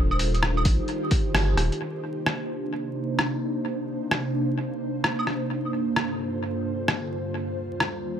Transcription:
Already playing: sub bass D#1, ambient pad D#3 D#4 F4 G4 C5
0.11 claves
0.19 open hi-hat
0.35 closed hi-hat
0.43 cross-stick
0.57 claves
0.65 sub bass A#1, kick, open hi-hat
0.88 closed hi-hat
1.11 kick, open hi-hat
1.34 sub bass G1, cross-stick, open hi-hat
1.56 sub bass D#1, cross-stick, open hi-hat
1.72 closed hi-hat
1.79 ambient pad C3 A#3 D4 D#4 C5
2.26 cross-stick
3.19 cross-stick
4.11 cross-stick
5.04 cross-stick
5.19 claves
5.27 cross-stick
5.49 ambient pad G2 D3 F4 A4
5.96 cross-stick
6.88 cross-stick
7.34 ambient pad D#2 D#3 G3
7.80 cross-stick

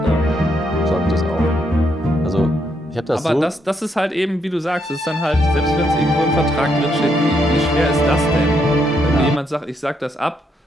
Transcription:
0.06 cello section D#2, analog synth bass D#2, viola section D#3 A#3, synth pluck D#3, analog synth pad F3 A#3 G4 D#5, taiko
0.39 analog synth bass D#2, cello section D#2, viola section F3 D#4, synth pluck G3
0.73 cello section D#2, analog synth bass D#2, viola section G3 F4, synth pluck G3
1.06 analog synth bass D#2, cello section D#2, viola section F3 D#4, synth pluck G3
1.39 analog synth bass D#2, cello section D#2, synth pluck D#3, viola section D#3 A#3
1.71 analog synth bass D#2, cello section D#2, viola section F3 D#4, synth pluck D#4
2.04 cello section D#2, analog synth bass D#3, viola section G3 F4, synth pluck A#3
2.37 cello section D#2, analog synth bass D#3, viola section F3 D#4, synth pluck A#3
4.68 violin section A5
5.34 analog synth bass D2, synth pluck D3, cello section D3, viola section E3 D4, analog synth pad E3 A3 A4 D5, violin section A4 D5 G5, taiko
5.67 analog synth bass D2, synth pluck D4
6.00 analog synth bass D3, synth pluck A3
6.32 analog synth bass D2, synth pluck D3
6.66 analog synth bass D3, synth pluck A3, violin section F5
6.99 analog synth bass D3, synth pluck A3
7.32 analog synth bass D2, synth pluck D3
7.65 analog synth bass D2
7.98 analog synth bass D2, synth pluck D3, violin section E5
8.31 analog synth bass D2, synth pluck D4
8.64 analog synth bass D3, synth pluck A3, violin section D5
8.97 analog synth bass D2, synth pluck D3
9.15 violin section E5
9.30 analog synth bass D3, synth pluck A3, violin section F5

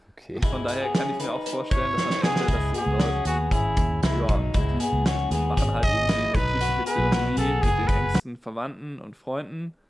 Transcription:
0.42 clean electric guitar G#3 E4, kick, closed hi-hat
0.68 closed hi-hat
0.81 clean electric guitar B3 G#4
0.94 clean electric guitar C#4 G#4, snare, closed hi-hat
1.20 clean electric guitar D#4 B4, closed hi-hat
1.46 closed hi-hat
1.71 clean electric guitar E4 C#5, trumpet C#5, kick, closed hi-hat
1.98 snare
2.10 snare
2.23 clean electric guitar B3 G#4, trumpet G#4, snare
2.36 snare
2.48 fingered electric bass C#2, clean electric guitar G#3 E4, kick, closed hi-hat
2.74 clean electric guitar B3 G#4, trumpet G#4, closed hi-hat
2.86 fingered electric bass C#2
3.00 clean electric guitar C#4 F#4, snare, closed hi-hat
3.25 fingered electric bass D#2, clean electric guitar B3 G#4, trumpet F#4, closed hi-hat
3.51 fingered electric bass G#1, clean electric guitar C#4 G#4, trumpet E4, kick, closed hi-hat
3.77 fingered electric bass D#2, kick, closed hi-hat
4.03 fingered electric bass C#2, clean electric guitar G#3 E4, trumpet E4, snare, closed hi-hat
4.29 fingered electric bass B1, clean electric guitar F#3 D#4, kick, closed hi-hat
4.54 fingered electric bass C#2, clean electric guitar G#3 E4, kick, closed hi-hat
4.80 clean electric guitar B3 G#4, closed hi-hat
4.93 fingered electric bass C#2
5.06 clean electric guitar C#4 F#4, snare, closed hi-hat
5.31 fingered electric bass D#2, clean electric guitar B3 G#4, closed hi-hat
5.57 fingered electric bass G#1, clean electric guitar C#4 G#4, kick, closed hi-hat
5.83 fingered electric bass G#1, trumpet D#5, kick, closed hi-hat
6.09 clean electric guitar G#3 E4, snare, closed hi-hat
6.35 fingered electric bass B1, clean electric guitar F#3 D#4, trumpet B4, kick, closed hi-hat
6.60 clean electric guitar B3 F#4, closed hi-hat
6.86 clean electric guitar B3 G#4, trumpet B4, closed hi-hat
6.98 fingered electric bass B1
7.12 clean electric guitar B3 F#4, snare, closed hi-hat
7.37 fingered electric bass B1, clean electric guitar B3 G#4, trumpet A4, closed hi-hat
7.62 fingered electric bass F#1, clean electric guitar B3 G#4, trumpet G#4, kick, closed hi-hat
7.87 fingered electric bass F#1, trumpet B4, kick, closed hi-hat
8.14 fingered electric bass C#2, clean electric guitar B3 F#4, snare, closed hi-hat

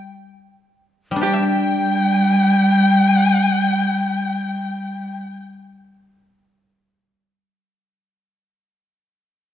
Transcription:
1.11 guzheng G3
1.16 guzheng D4
1.21 cello G3, guzheng G4, pipa G4, erhu G5, dizi G5
1.33 erhu E5
1.43 erhu G5

